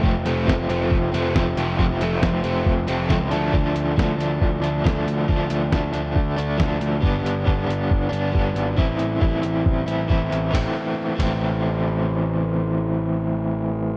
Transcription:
<<
  \new Staff \with { instrumentName = "Overdriven electric guitar" } { \time 4/4 \key a \minor \tempo 4 = 137 <f a c'>4 <f a c'>8 <a c'>4 <a c'>8 <f a c'>4 | <f a c'>4 <f a c'>8 <a c'>4 <a c'>8 <f a c'>8 <f a d'>8 | <f a d'>4 <f a d'>8 <a d'>4 <a d'>8 <f a d'>4 | <f a d'>4 <f a d'>8 <a d'>4 <a d'>8 <f a d'>4 |
<g b d'>4 <g b d'>8 <b d'>4 <b d'>8 <g b d'>4 | <e c' e'>4 <e c' e'>8 <c' e'>4 <c' e'>8 <e c' e'>4 | <e a c'>8 r4 <e a c'>2~ <e a c'>8~ | <e a c'>1 | }
  \new Staff \with { instrumentName = "Overdriven electric guitar" } { \time 4/4 \key a \minor <f a c'>8 <f a c'>8 r8 <f a c'>8 r8 <f a c'>8 r8 <f a c'>8 | r8 <f a c'>8 r8 <f a c'>8 r8 <f a c'>8 r8 <f a d'>8 | r1 | r1 |
r1 | r1 | r1 | r1 | }
  \new Staff \with { instrumentName = "Picked electric bass" } { \clef bass \time 4/4 \key a \minor f,,8 f,,8 f,,8 f,,8 f,,8 f,,8 f,,8 f,,8 | f,,8 f,,8 f,,8 f,,8 f,,8 f,,8 cis,8 d,8 | d,8 d,8 d,8 d,8 d,8 d,8 d,8 d,8 | d,8 d,8 d,8 d,8 d,8 d,8 d,8 d,8 |
g,,8 g,,8 g,,8 g,,8 g,,8 g,,8 g,,8 gis,,8 | a,,8 a,,8 a,,8 a,,8 a,,8 a,,8 a,,8 a,,8 | a,,8 r4 a,,2~ a,,8~ | a,,1 | }
  \new DrumStaff \with { instrumentName = "Drums" } \drummode { \time 4/4 bd8 hh8 <bd sn>8 hh8 bd8 hh8 <bd sn>8 hh8 | bd8 hh8 <bd sn>8 hh8 bd8 hh8 <bd sn>8 hh8 | bd8 hh8 <bd sn>8 hh8 bd8 hh8 <bd sn>8 hh8 | bd8 hh8 <bd sn>8 hh8 bd8 hh8 <bd sn>8 hh8 |
bd8 hh8 bd8 hh8 bd8 hh8 bd8 hh8 | bd8 hh8 bd8 hh8 bd8 hh8 bd8 hh8 | <bd cymr>4 r8 <bd cymr>8 r4 r4 | r4 r4 r4 r4 | }
>>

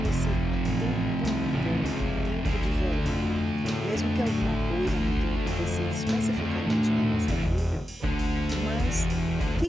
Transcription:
<<
  \new Staff \with { instrumentName = "Distorted electric guitar" } { \clef bass \time 4/4 \key d \dorian \tempo 4 = 100 <f, c f>2~ <f, c f>8 <f, c f>8 <f, c f>4 | <d a d'>2~ <d a d'>8 <d a d'>8 <d a d'>4 | <d a d'>2~ <d a d'>8 <d a d'>8 <d a d'>4 | <e, e>16 e,8 r8 <d d'>4~ <d d'>16 <e, e>4 <d d'>16 e,16 | }
  \new Staff \with { instrumentName = "Picked electric bass" } { \clef bass \time 4/4 \key d \dorian f,,4 a,,4 c,8 a,,8 cis,4 | d,4 f,4 a,8 f,8 a,4 | d,4 f,4 a,8 f,8 a,4 | e,,16 e,,8 r8 d,4~ d,16 e,,4 d,16 e,,16 | }
  \new DrumStaff \with { instrumentName = "Drums" } \drummode { \time 4/4 <cymc bd>8 bd16 sn16 cymc4 <cymc sn>4 cymc16 bd8. | <cymc bd>8 bd16 sn16 cymc4 <cymc sn>4 cymc16 bd8. | <cymc bd>8 bd8 cymc4 <cymc sn>4 sn8 toml16 tomfh16 | <cymc bd>8 cymc8 cymc16 bd16 cymc8 <cymc sn>8 <cymc bd>8 cymc8 <cymc bd>8 | }
>>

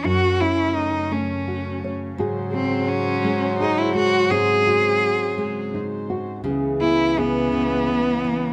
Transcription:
<<
  \new Staff \with { instrumentName = "Cello" } { \time 6/8 \key gis \phrygian \tempo 4. = 56 fis'8 e'8 dis'8 cis'4 r8 | r8 bis8 cis'4 dis'16 e'16 fis'8 | gis'2 r4 | \key cis \minor r8 e'8 b2 | }
  \new Staff \with { instrumentName = "Nylon-string guitar" } { \time 6/8 \key gis \phrygian << { cis'8 cis'4. fis'8 cis''8 | <fis' gis'>8 gis'4. gis'8 gis8 | <bis dis' fis'>8 fis'4. dis'8 fis'8 | \key cis \minor gis'8 b8 gis'2 | } \\ { fis,4. a4. | gis,4. gis4 r8 | gis,4. gis4. | cis4. cis8 r8 e8 | } >> }
  \new Staff \with { instrumentName = "French horn" } { \clef bass \time 6/8 \key gis \phrygian r2. | fis2.~ | fis2~ fis8 r8 | \key cis \minor e2. | }
  \new Staff \with { instrumentName = "String section" } { \clef bass \time 6/8 \key gis \phrygian << { <fis, a cis'>2. | <gis, fis bis'>2.~ | <gis, fis bis'>2. | \key cis \minor <cis, e b>2. | } \\ { cis2.~ | cis2.~ | cis2. | cis2. | } >> }
>>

